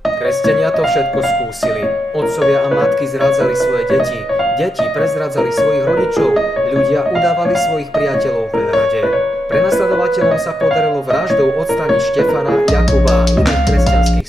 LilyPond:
<<
  \new Staff \with { instrumentName = "Grand piano" } { \time 4/4 \key bes \phrygian \tempo 4 = 152 ees''8 des''8 des''8. ees''16 f''8. des''16 f''8 r8 | ees''8 des''4 bes'8 des''8. ces''16 des''4 | des''8 ces''8 ces''8. des''16 ees''8. des''16 f''8 r8 | ees''8 des''4 bes'8 des''8. ces''16 bes'8 aes'8 |
ees''8 des''8 des''8. ees''16 f''8. des''16 f''8 r8 | ees''8 des''4 bes'8 des''8. ces''16 des''4 | des''8 ces''8 ces''8. des''16 ees''8. des''16 f''8 r8 | ees''8 des''4 bes'8 des''8. ces''16 bes'8 aes'8 |
ees''8 des''8 des''8. ees''16 f''8. des''16 f''8 r8 | }
  \new Staff \with { instrumentName = "808-style bass" } { \clef bass \time 4/4 \key bes \phrygian r1 | r1 | r1 | r1 |
r1 | r1 | r1 | r1 |
bes,,8 bes,,4~ bes,,16 des,8. bes,,8 bes,,4 | }
  \new DrumStaff \with { instrumentName = "Drums" } \drummode { \time 4/4 r4 r4 r4 r4 | r4 r4 r4 r4 | r4 r4 r4 r4 | r4 r4 r4 r4 |
r4 r4 r4 r4 | r4 r4 r4 r4 | r4 r4 r4 r4 | r4 r4 r4 r4 |
hh8 hh8 hh8 hh8 <hc hh sn>8 hh8 hh8 hh8 | }
>>